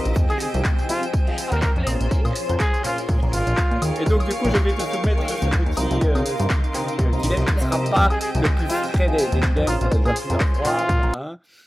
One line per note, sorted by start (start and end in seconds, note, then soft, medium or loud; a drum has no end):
0.00 0.13 F3 medium
0.00 0.85 C4 medium
0.00 0.13 D#4 medium
0.00 0.16 G4 medium
0.00 0.13 A#4 medium
0.00 0.14 A#4 medium
0.00 0.13 C5 medium
0.00 1.87 C5 medium
0.00 0.85 D#5 medium
0.00 1.83 D#5 medium
0.00 0.13 A#5 medium
0.00 0.14 C6 medium
0.05 0.13 A#1 medium
0.05 closed hi-hat soft
0.05 tambourine soft
0.16 0.25 F2 loud
0.16 0.27 F3 medium
0.16 0.27 F4 medium
0.16 2.65 F4 medium
0.16 0.27 G#4 medium
0.16 0.27 D#5 medium
0.16 0.27 G5 medium
0.16 1.85 G5 medium
0.16 1.85 G#5 medium
0.16 kick loud
0.16 closed hi-hat soft
0.16 tambourine soft
0.30 0.37 G#4 medium
0.30 closed hi-hat soft
0.30 tambourine soft
0.30 high woodblock medium
0.40 0.49 G#4 medium
0.40 open hi-hat loud
0.40 tambourine medium
0.54 0.61 C2 loud
0.54 0.63 F3 medium
0.54 0.63 F4 medium
0.54 0.63 G#4 medium
0.54 0.63 D#5 medium
0.54 0.63 G#5 medium
0.54 closed hi-hat soft
0.54 tambourine soft
0.65 kick loud
0.65 clap loud
0.65 closed hi-hat soft
0.65 tambourine soft
0.79 closed hi-hat soft
0.79 tambourine soft
0.89 1.01 F3 medium
0.89 1.01 F4 medium
0.89 1.03 F4 medium
0.89 1.01 G#4 medium
0.89 1.01 D#5 medium
0.89 1.01 G5 medium
0.89 open hi-hat loud
0.89 tambourine medium
1.03 closed hi-hat soft
1.03 tambourine soft
1.13 kick loud
1.13 closed hi-hat soft
1.13 tambourine soft
1.27 1.36 F3 medium
1.27 1.36 F4 medium
1.27 1.36 G#4 medium
1.27 1.36 D#5 medium
1.27 1.36 G#5 loud
1.27 closed hi-hat soft
1.38 open hi-hat loud
1.38 tambourine medium
1.52 1.67 D#2 medium
1.52 1.59 A#4 medium
1.52 closed hi-hat soft
1.52 tambourine soft
1.62 1.71 A#4 medium
1.62 kick loud
1.62 clap loud
1.62 closed hi-hat soft
1.62 tambourine soft
1.76 1.83 F2 medium
1.76 closed hi-hat soft
1.87 1.96 A#1 medium
1.87 2.09 A#2 medium
1.87 2.09 C#4 medium
1.87 5.73 G#4 medium
1.87 6.66 A#4 medium
1.87 2.09 A#4 medium
1.87 2.09 C5 medium
1.87 3.80 C#5 medium
1.87 2.09 A#5 medium
1.87 3.80 C6 medium
1.87 open hi-hat loud
1.87 tambourine medium
1.87 high woodblock medium
2.01 2.08 A#1 medium
2.01 closed hi-hat soft
2.01 tambourine soft
2.11 2.22 A#2 medium
2.11 2.22 C#4 medium
2.11 2.23 A#4 medium
2.11 2.23 C5 medium
2.11 2.23 G#5 loud
2.11 kick loud
2.11 closed hi-hat medium
2.11 tambourine soft
2.25 2.32 A#2 loud
2.25 closed hi-hat soft
2.25 tambourine soft
2.25 high woodblock medium
2.35 open hi-hat loud
2.35 tambourine medium
2.49 2.57 F2 medium
2.49 2.58 A#2 medium
2.49 2.58 C#4 medium
2.49 2.58 A#4 medium
2.49 2.58 C5 medium
2.49 2.58 A#5 medium
2.49 closed hi-hat soft
2.49 tambourine soft
2.56 6.66 F5 medium
2.60 2.82 G#4 medium
2.60 kick loud
2.60 clap loud
2.60 closed hi-hat medium
2.60 tambourine soft
2.74 4.61 C#5 medium
2.74 closed hi-hat soft
2.74 tambourine soft
2.84 2.96 A#2 medium
2.84 2.96 C#4 medium
2.84 2.98 F4 medium
2.84 2.96 A#4 medium
2.84 2.96 C5 medium
2.84 2.96 G#5 medium
2.84 clap soft
2.84 open hi-hat loud
2.84 tambourine medium
2.98 closed hi-hat medium
2.98 tambourine soft
3.09 3.18 A#2 loud
3.09 kick loud
3.09 closed hi-hat medium
3.09 tambourine soft
3.23 3.30 A#1 loud
3.23 3.31 A#2 medium
3.23 3.31 C#4 medium
3.23 3.31 A#4 medium
3.23 3.31 C5 medium
3.23 3.31 A#5 loud
3.23 closed hi-hat soft
3.33 3.43 G#1 loud
3.33 3.82 F4 medium
3.33 open hi-hat loud
3.33 tambourine medium
3.47 3.54 A#1 medium
3.47 closed hi-hat medium
3.47 tambourine soft
3.57 kick loud
3.57 clap loud
3.57 closed hi-hat medium
3.57 tambourine soft
3.71 3.78 A#2 medium
3.71 closed hi-hat soft
3.82 3.91 D#2 medium
3.82 4.04 D#3 medium
3.82 4.04 D#4 medium
3.82 6.48 D#4 medium
3.82 4.04 G#4 medium
3.82 4.04 C#5 medium
3.82 5.75 F5 medium
3.82 4.04 G5 medium
3.82 5.75 C#6 medium
3.82 open hi-hat loud
3.82 tambourine medium
3.82 high woodblock medium
3.96 closed hi-hat soft
3.96 tambourine soft
4.06 4.16 D#2 loud
4.06 4.18 D#3 medium
4.06 4.18 D#4 medium
4.06 4.18 G#4 medium
4.06 4.18 C#5 medium
4.06 4.18 F5 loud
4.06 kick loud
4.06 closed hi-hat medium
4.06 tambourine soft
4.20 closed hi-hat soft
4.20 tambourine soft
4.20 high woodblock medium
4.31 open hi-hat loud
4.31 tambourine medium
4.44 4.52 A#1 loud
4.44 4.53 D#3 medium
4.44 4.53 D#4 medium
4.44 4.53 G#4 medium
4.44 4.53 C#5 medium
4.44 4.53 G5 medium
4.44 closed hi-hat medium
4.44 tambourine soft
4.55 kick loud
4.55 clap loud
4.55 closed hi-hat medium
4.55 tambourine soft
4.69 5.77 G#5 medium
4.69 closed hi-hat soft
4.69 tambourine soft
4.79 4.91 D#3 medium
4.79 4.91 D#4 medium
4.79 4.91 G#4 medium
4.79 4.91 C#5 medium
4.79 4.91 F5 loud
4.79 open hi-hat loud
4.79 tambourine medium
4.93 closed hi-hat medium
4.93 tambourine soft
5.04 kick loud
5.04 closed hi-hat soft
5.04 tambourine soft
5.18 5.26 D#3 medium
5.18 5.26 D#4 medium
5.18 5.26 G#4 medium
5.18 5.26 C#5 medium
5.18 5.26 G5 loud
5.18 closed hi-hat soft
5.28 open hi-hat loud
5.28 tambourine medium
5.42 5.58 C#2 medium
5.42 closed hi-hat medium
5.42 tambourine soft
5.52 kick loud
5.52 clap loud
5.52 closed hi-hat medium
5.52 tambourine soft
5.66 5.74 D#2 medium
5.66 closed hi-hat soft
5.77 5.86 C2 medium
5.77 5.99 C3 medium
5.77 8.65 C4 medium
5.77 5.99 D#4 medium
5.77 5.99 A#4 medium
5.77 7.94 A#4 medium
5.77 5.99 C5 medium
5.77 9.63 D#5 medium
5.77 5.99 A#5 medium
5.77 7.94 C6 medium
5.77 open hi-hat loud
5.77 tambourine medium
5.77 high woodblock medium
5.91 5.98 C2 medium
5.91 closed hi-hat medium
5.91 tambourine soft
6.01 6.13 C3 medium
6.01 6.13 D#4 medium
6.01 6.13 A#4 medium
6.01 6.13 C5 medium
6.01 6.13 G5 loud
6.01 kick loud
6.01 closed hi-hat medium
6.01 tambourine soft
6.09 7.96 G4 medium
6.09 9.67 C5 medium
6.15 6.22 C3 loud
6.15 closed hi-hat soft
6.15 tambourine soft
6.15 high woodblock medium
6.26 open hi-hat loud
6.26 tambourine medium
6.39 6.47 G2 loud
6.39 6.48 C3 medium
6.39 6.48 D#4 medium
6.39 6.48 A#4 medium
6.39 6.48 C5 medium
6.39 6.48 A#5 medium
6.39 closed hi-hat medium
6.39 tambourine soft
6.50 kick loud
6.50 clap loud
6.50 closed hi-hat medium
6.50 tambourine soft
6.64 closed hi-hat soft
6.64 tambourine soft
6.74 6.86 C3 medium
6.74 6.86 D#4 medium
6.74 6.86 A#4 medium
6.74 6.86 C5 medium
6.74 8.64 D#5 medium
6.74 6.86 G5 medium
6.74 clap soft
6.74 open hi-hat loud
6.74 tambourine medium
6.88 closed hi-hat medium
6.88 tambourine soft
6.99 7.08 C3 loud
6.99 kick loud
6.99 closed hi-hat medium
6.99 tambourine soft
7.13 7.20 C2 medium
7.13 7.21 C3 medium
7.13 7.21 D#4 medium
7.13 7.21 A#4 medium
7.13 7.21 C5 medium
7.13 7.21 A#5 loud
7.13 closed hi-hat soft
7.13 tambourine soft
7.23 7.33 A#1 medium
7.23 open hi-hat loud
7.23 tambourine medium
7.37 7.44 C2 medium
7.37 closed hi-hat medium
7.37 tambourine soft
7.48 kick loud
7.48 clap loud
7.48 closed hi-hat medium
7.48 tambourine soft
7.61 7.91 C3 medium
7.61 closed hi-hat soft
7.61 tambourine soft
7.72 7.94 F3 medium
7.72 7.94 D#4 medium
7.72 7.94 A#4 medium
7.72 7.94 C5 medium
7.72 7.94 A#5 medium
7.72 open hi-hat loud
7.72 tambourine medium
7.72 high woodblock medium
7.86 closed hi-hat medium
7.86 tambourine soft
7.96 8.06 F2 loud
7.96 8.08 F3 medium
7.96 10.42 F4 medium
7.96 8.08 F4 medium
7.96 8.08 G#4 medium
7.96 8.08 D#5 medium
7.96 8.08 G5 loud
7.96 9.66 G5 medium
7.96 9.66 G#5 medium
7.96 kick loud
7.96 closed hi-hat medium
7.96 tambourine soft
8.10 8.17 G#4 medium
8.10 closed hi-hat soft
8.10 tambourine soft
8.10 high woodblock medium
8.21 8.30 G#4 medium
8.21 open hi-hat loud
8.21 tambourine medium
8.35 8.42 C2 loud
8.35 8.43 F3 medium
8.35 8.43 F4 medium
8.35 8.43 G#4 medium
8.35 8.43 D#5 medium
8.35 8.43 G#5 medium
8.35 closed hi-hat medium
8.35 tambourine soft
8.45 kick loud
8.45 clap loud
8.45 closed hi-hat medium
8.45 tambourine soft
8.59 closed hi-hat soft
8.59 tambourine soft
8.70 8.81 F3 medium
8.70 8.81 F4 medium
8.70 8.84 F4 medium
8.70 8.81 G#4 medium
8.70 8.81 D#5 medium
8.70 8.81 G5 loud
8.70 open hi-hat loud
8.70 tambourine medium
8.84 closed hi-hat medium
8.84 tambourine soft
8.94 kick loud
8.94 closed hi-hat medium
8.94 tambourine soft
9.08 9.17 F3 loud
9.08 9.16 F4 medium
9.08 9.17 G#4 medium
9.08 9.16 D#5 medium
9.08 9.17 G#5 loud
9.08 closed hi-hat soft
9.18 open hi-hat loud
9.18 tambourine medium
9.32 9.48 D#2 medium
9.32 closed hi-hat medium
9.32 tambourine soft
9.43 kick loud
9.43 clap loud
9.43 closed hi-hat medium
9.43 tambourine soft
9.57 9.64 F2 medium
9.57 closed hi-hat soft
9.67 9.77 A#1 medium
9.67 9.89 A#2 medium
9.67 9.89 C#4 medium
9.67 9.76 F4 medium
9.67 11.14 G#4 medium
9.67 9.89 A#4 medium
9.67 11.14 A#4 medium
9.67 9.89 C5 medium
9.67 11.14 C#5 medium
9.67 9.89 A#5 medium
9.67 11.14 C6 medium
9.67 open hi-hat loud
9.67 tambourine medium
9.67 high woodblock medium
9.81 9.88 A#1 medium
9.81 9.88 F4 medium
9.81 closed hi-hat medium
9.81 tambourine soft
9.92 10.03 A#2 medium
9.92 10.03 C#4 medium
9.92 10.03 A#4 medium
9.92 10.03 C5 medium
9.92 10.03 G#5 loud
9.92 kick loud
9.92 closed hi-hat medium
9.92 tambourine soft
10.05 10.13 A#2 loud
10.05 10.16 G#4 medium
10.05 closed hi-hat soft
10.05 tambourine soft
10.05 high woodblock medium
10.10 11.14 F5 medium
10.16 open hi-hat loud
10.16 tambourine medium
10.30 10.37 F2 loud
10.30 10.38 A#2 medium
10.30 10.38 C#4 medium
10.30 10.38 A#4 medium
10.30 10.38 C5 medium
10.30 10.38 A#5 medium
10.30 closed hi-hat medium
10.30 tambourine soft
10.40 kick loud
10.40 clap loud
10.40 closed hi-hat medium
10.40 tambourine soft
10.54 11.14 C#5 medium
10.54 closed hi-hat soft
10.54 tambourine soft
10.65 10.76 A#2 medium
10.65 10.76 C#4 medium
10.65 11.14 F4 medium
10.65 10.76 A#4 medium
10.65 10.76 C5 medium
10.65 10.76 G#5 loud
10.65 clap soft
10.65 open hi-hat loud
10.65 tambourine medium
10.79 closed hi-hat medium
10.79 tambourine soft
10.89 10.99 A#2 loud
10.89 kick loud
10.89 closed hi-hat medium
10.89 tambourine soft
11.03 11.10 A#1 loud
11.03 11.12 A#2 medium
11.03 11.12 C#4 medium
11.03 11.12 A#4 medium
11.03 11.12 C5 medium
11.03 11.12 A#5 loud
11.03 closed hi-hat soft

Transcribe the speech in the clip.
pour ce petit coup de vieux. Avec plaisir. Et donc, du coup, je vais te soumettre Oui. ce petit, euh, ce petit euh, dilemme, qui ne sera pas le plus frais des, des dilemmes qu'on a déjà pu avoir. Hein.